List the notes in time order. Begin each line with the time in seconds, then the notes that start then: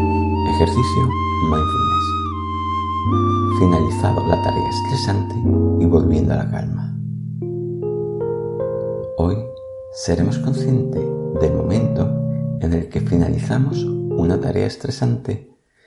Already playing: F2 A3 D4 D#4 G4 A5
0.29 A5
0.35 A#5
0.75 C6
1.09 B5
1.13 C6
1.53 D#6
2.26 D6
2.32 C6
3.05 G2 A#3
3.09 C4 D4 F4 D6
3.51 C6
3.91 A#5
5.43 F#2 A#3 C4 E4
5.47 G4
5.53 G#4
6.23 A#2 D#3 G#3
7.42 F4
7.82 G#4
8.21 A#4
8.60 C5
10.18 C3 D#3 A#3
10.57 G4
10.97 A#4
11.36 C5
11.75 B2 D#3 A3 C#5
12.94 A#2 D#3 G#3
13.71 F4
14.11 G#4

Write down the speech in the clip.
Ejercicio mindfulness. Finalizado la tarea estresante y volviendo a la calma. Hoy seremos conscientes del momento en el que finalizamos una tarea estresante